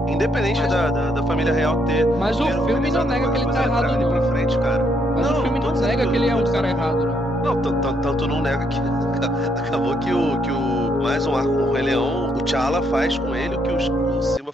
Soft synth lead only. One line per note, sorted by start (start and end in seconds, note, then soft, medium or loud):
1.27 2.48 A#4 loud
2.46 3.66 C#5 loud
3.64 4.87 C5 loud
4.86 6.03 A#4 medium
6.04 9.00 A#4 medium
10.85 12.06 G#4 medium
12.05 13.25 A#4 medium
13.23 14.37 C5 loud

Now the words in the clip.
Independente mas, da, da, da, família real ter. Mas o filme não nega que ele tá errado, pra, não. Pra frente, cara. Mas não, o filme não, não nega que, que ele é um cara errado, não. Não, tanto não nega que acabou que o, que o mais um arco com o Rei Leão, o T'Challa faz com ele o que o, o Simba